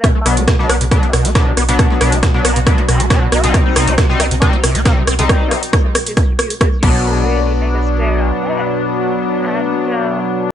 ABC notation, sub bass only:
X:1
M:4/4
L:1/16
Q:1/4=137
K:Bphr
V:1 name="Sub bass" clef=bass
z2 B,,, B,,, z2 B,,, B,,, z2 B,,, B,,, z2 B,,, B,,, | z2 B,,, B,,, z2 B,,, B,,, z2 B,,, B,,, z2 B,,, B,,, | z2 C,, C,, z2 C,, C,, z2 C,, C,, z2 C,, C,, | z12 z2 B,,,2- |
B,,,12 z4 | z16 |]